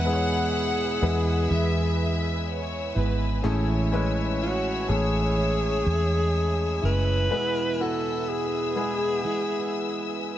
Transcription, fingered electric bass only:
0.00 0.98 E2 loud
1.02 1.47 E2 loud
1.51 2.92 E2 medium
2.96 3.41 G#1 medium
3.44 4.85 A1 loud
4.89 5.82 A1 medium
5.86 6.79 E2 medium
6.83 7.28 F#1 medium

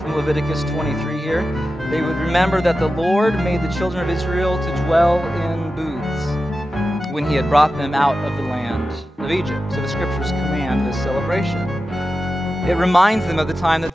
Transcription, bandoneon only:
0.07 1.50 D5 medium
1.55 1.66 B4 medium
1.79 2.29 C5 medium
2.29 2.78 F5 medium
2.78 2.88 F#5 medium
3.03 3.40 G#5 medium
3.38 3.72 F5 medium
3.75 3.86 C5 medium
4.01 5.45 C#5 medium
6.02 6.24 F#5 medium
6.27 6.49 D5 medium
6.52 6.63 A5 medium
6.75 6.98 G#5 medium
7.00 7.11 F#5 medium
7.25 7.70 E5 medium
7.74 7.85 D5 medium
7.99 8.68 D#5 medium
9.47 9.58 C5 medium
9.72 10.16 C#5 medium
10.21 10.65 F#5 medium
10.70 10.94 G#5 medium
10.94 11.27 C#5 medium
11.31 11.64 F5 medium
11.68 11.78 C#5 medium
11.92 13.35 F#5 medium

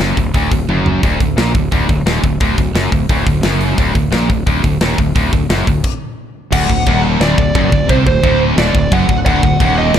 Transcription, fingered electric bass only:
0.00 0.16 F#1 medium
0.17 0.33 D1 medium
0.34 0.51 D1 medium
0.52 0.68 D1 medium
0.69 1.01 F#1 medium
1.03 1.19 D1 medium
1.20 1.36 D1 medium
1.37 1.54 A#1 medium
1.55 1.71 D1 medium
1.72 1.88 D1 loud
1.89 2.05 D1 medium
2.06 2.22 D#1 medium
2.23 2.40 D1 medium
2.41 2.57 D1 medium
2.58 2.74 D1 medium
2.75 2.91 F#1 medium
2.92 3.08 D1 medium
3.09 3.25 D1 medium
3.27 3.43 D1 medium
3.44 3.76 F#1 medium
3.78 3.94 D1 medium
3.95 4.11 D1 medium
4.13 4.28 A#1 loud
4.30 4.46 D1 medium
4.47 4.63 D1 loud
4.64 4.80 D1 medium
4.81 4.97 D#1 medium
4.99 5.14 D1 medium
5.16 5.31 D1 medium
5.33 5.49 D1 medium
5.50 5.66 F#1 medium
5.67 5.83 D1 medium
6.53 6.68 D1 medium
6.70 6.86 D1 medium
6.87 7.19 D#1 loud
7.21 7.37 D1 loud
7.38 7.54 D1 medium
7.55 7.71 F#1 loud
7.72 7.88 D1 medium
7.89 8.05 C2 medium
8.07 8.22 D1 medium
8.24 8.55 D1 loud
8.57 8.73 D#1 loud
8.75 8.91 D1 medium
8.92 9.08 F#1 loud
9.09 9.25 D1 medium
9.26 9.42 D1 medium
9.43 9.59 D1 medium
9.60 9.92 D#1 loud
9.94 9.99 D1 loud

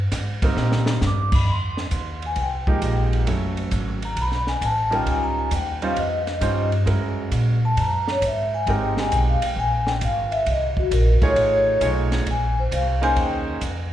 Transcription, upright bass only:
0.00 0.10 G2 medium
0.11 0.55 G#2 medium
0.56 1.00 A#2 medium
1.02 1.45 G2 medium
1.46 1.90 F2 medium
1.91 2.35 D#2 medium
2.36 2.80 C2 medium
2.81 3.25 A#1 medium
3.27 3.70 F#1 medium
3.72 4.15 G#1 medium
4.16 4.60 B1 medium
4.61 5.05 A1 medium
5.06 5.50 C#2 medium
5.51 5.95 D#2 medium
5.96 6.40 F2 medium
6.41 6.85 G2 medium
6.86 7.30 F#2 medium
7.31 7.75 A#2 medium
7.77 8.21 F#2 medium
8.21 8.65 G#2 medium
8.66 9.10 G#1 medium
9.12 9.40 B1 medium
9.42 muted upright bass stroke soft
9.56 10.00 A#1 medium
10.01 10.45 G#1 medium
10.46 10.90 C2 medium
10.91 11.20 A#1 loud
11.36 11.80 A1 medium
11.81 12.25 B1 loud
12.26 12.70 A#1 medium
12.71 13.15 C2 loud
13.16 13.60 D#2 medium
13.61 13.92 F2 medium

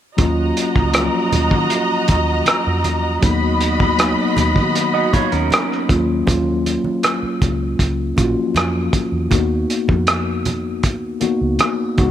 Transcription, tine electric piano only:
0.17 0.79 F#3 medium
0.17 0.80 A#3 medium
0.17 0.80 C#4 medium
0.17 0.81 F4 medium
0.93 1.00 F3 medium
0.93 2.17 A#3 medium
0.93 2.18 C#4 medium
0.93 2.18 F4 medium
0.99 2.20 F#3 medium
3.22 3.84 F#3 medium
3.22 3.84 A#3 medium
3.22 3.85 B3 medium
3.22 3.85 D#4 medium
3.98 5.22 F#3 medium
3.98 5.22 A#3 medium
3.98 5.23 B3 medium
3.98 5.23 D#4 medium
5.88 6.19 F#3 medium
5.88 6.20 A#3 medium
5.88 6.20 C#4 medium
5.88 6.20 F4 medium
6.26 7.50 F#3 medium
6.26 7.51 A#3 medium
6.26 7.51 C#4 medium
6.26 7.51 F4 medium
8.15 8.23 F3 medium
8.15 9.10 A#3 medium
8.15 9.10 C#4 medium
8.15 9.11 F4 medium
8.22 9.13 F#4 medium
9.30 10.55 A#3 medium
9.30 10.55 B3 medium
9.30 10.56 D#4 medium
9.30 10.56 F#4 medium
11.20 11.98 A#3 medium
11.20 11.97 B3 medium
11.20 11.97 D#4 medium
11.20 11.98 F#4 medium
11.97 12.11 G#3 medium
11.97 12.11 B3 medium
11.97 12.11 D#4 medium
11.97 12.11 F#4 medium

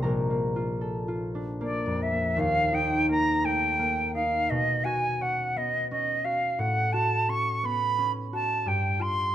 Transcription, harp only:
0.00 2.40 A#1 soft
0.00 1.41 F3 soft
0.00 0.29 A#3 soft
0.00 1.33 D4 soft
0.00 0.55 F4 soft
0.00 1.82 D5 medium
0.00 2.40 F5 medium
0.00 3.92 A#5 medium
0.00 1.81 D6 medium
0.00 2.39 F6 medium
0.04 3.94 A#4 medium
0.30 1.60 A#3 soft
0.56 1.07 F4 soft
0.81 2.39 A4 soft
1.08 2.39 F4 soft
1.35 2.40 D4 soft
1.61 2.11 A#3 soft
1.86 2.40 F2 soft
2.12 3.08 A#3 soft
2.37 4.52 D#2 medium
2.73 4.13 D#4 medium
3.09 3.78 A#3 medium
3.44 4.04 A3 soft
3.79 4.52 A#3 soft
4.15 6.62 D#4 soft
4.50 6.62 B2 medium
4.85 6.24 F#4 soft
5.21 5.90 C#4 soft
5.56 6.15 B3 soft
5.91 7.27 C#4 soft
6.25 6.92 F#4 soft
6.59 8.68 A2 medium
6.94 8.32 F#4 medium
7.28 7.97 C#4 soft
7.63 8.22 B3 soft
7.98 8.68 C#4 soft
8.33 8.69 F#4 soft
8.66 9.34 G2 soft
8.99 9.34 F4 medium

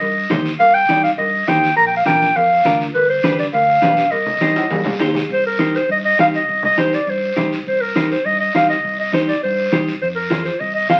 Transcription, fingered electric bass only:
0.02 0.25 G2 medium
0.31 0.55 D#2 medium
0.60 0.83 C2 medium
0.89 1.13 C2 medium
1.19 1.42 G2 medium
1.48 1.72 D#2 medium
1.78 2.01 A#1 loud
2.07 2.30 A#1 medium
2.36 2.60 F2 medium
2.66 2.89 D2 medium
2.96 3.19 G1 loud
3.25 3.48 G1 medium
3.53 3.77 D2 medium
3.84 4.07 B1 medium
4.12 4.36 C2 loud
4.42 4.66 C2 medium
4.71 4.95 G2 medium
5.00 5.24 D#2 medium
5.30 5.77 C2 loud
5.89 6.13 G2 medium
6.19 6.42 C2 medium
6.48 6.96 C2 loud
7.07 7.31 G2 medium
7.37 7.60 C2 medium
7.67 8.14 C2 medium
8.25 8.49 G2 medium
8.54 8.78 C2 medium
8.84 9.31 C2 loud
9.44 9.67 G2 loud
9.73 9.96 C2 medium
10.03 10.50 F2 loud
10.61 10.84 C2 medium
10.90 10.99 F2 medium

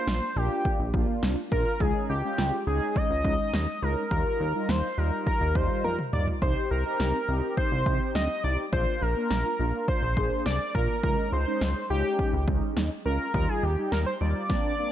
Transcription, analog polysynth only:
0.00 0.25 A#3 medium
0.00 0.25 D4 medium
0.00 0.25 F4 medium
0.36 0.79 A#3 medium
0.36 0.79 D4 medium
0.36 0.79 F4 medium
0.94 1.36 A#3 medium
0.94 1.36 D4 medium
0.94 1.36 F4 medium
1.52 1.73 A#3 medium
1.52 1.73 D4 medium
1.52 1.73 F4 medium
1.81 2.12 G#3 medium
1.81 2.12 C#4 medium
1.81 2.12 D#4 medium
2.24 2.56 G#3 medium
2.24 2.56 C#4 medium
2.24 2.56 F4 medium
2.67 3.10 G#3 medium
2.67 3.10 C#4 medium
2.67 3.10 D#4 medium
3.25 3.67 G#3 medium
3.25 3.67 C#4 medium
3.25 3.67 D#4 medium
3.82 4.04 G#3 medium
3.82 4.04 C#4 medium
3.82 4.04 D#4 medium
4.11 4.43 G3 medium
4.11 4.43 D#4 medium
4.11 4.43 F4 medium
4.54 4.86 G3 medium
4.54 4.86 D#4 medium
4.54 4.86 F4 medium
4.98 5.40 G3 medium
4.98 5.40 D#4 medium
4.98 5.40 F4 medium
5.55 5.98 G3 medium
5.55 5.98 D#4 medium
5.55 5.98 F4 medium
6.13 6.34 G3 medium
6.13 6.34 D#4 medium
6.13 6.34 F4 medium
6.42 6.74 C4 medium
6.42 6.74 D#4 medium
6.42 6.74 G4 medium
6.85 7.17 C4 medium
6.85 7.17 D#4 medium
6.85 7.17 G4 medium
7.28 7.71 C4 medium
7.28 7.71 D#4 medium
7.28 7.71 G4 medium
7.86 8.29 C4 medium
7.86 8.29 D#4 medium
7.86 8.29 G4 medium
8.44 8.65 C4 medium
8.44 8.65 D#4 medium
8.44 8.65 G4 medium
8.73 9.05 A#3 medium
8.73 9.05 D4 medium
8.73 9.05 F4 medium
9.16 9.48 A#3 medium
9.16 9.48 D4 medium
9.16 9.48 F4 medium
9.59 10.02 A#3 medium
9.59 10.02 D4 medium
9.59 10.02 F4 medium
10.17 10.60 A#3 medium
10.17 10.60 D4 medium
10.17 10.60 G#4 medium
10.75 10.96 A#3 medium
10.75 10.96 D4 medium
10.75 10.96 F4 medium
11.04 11.35 G#3 medium
11.04 11.35 C#4 medium
11.04 11.35 D#4 medium
11.47 11.79 G#3 medium
11.47 11.79 C#4 medium
11.47 11.79 D#4 medium
11.90 12.33 G#3 medium
11.90 12.33 C#4 medium
11.90 12.33 D#4 medium
12.48 12.90 G#3 medium
12.48 12.90 C#4 medium
12.48 12.90 D#4 medium
13.05 13.27 G#3 medium
13.05 13.27 C#4 medium
13.05 13.27 F4 medium
13.34 13.66 G3 medium
13.34 13.66 D#4 medium
13.34 13.66 F4 medium
13.78 14.09 G3 medium
13.78 14.09 D#4 medium
13.78 14.09 G4 medium
14.21 14.50 G3 medium
14.21 14.50 D#4 medium
14.21 14.50 F4 medium
14.50 14.73 A#3 medium
14.50 14.73 C4 medium
14.50 14.73 D4 medium
14.79 14.92 A#3 medium
14.79 14.92 C4 medium
14.79 14.92 D4 medium

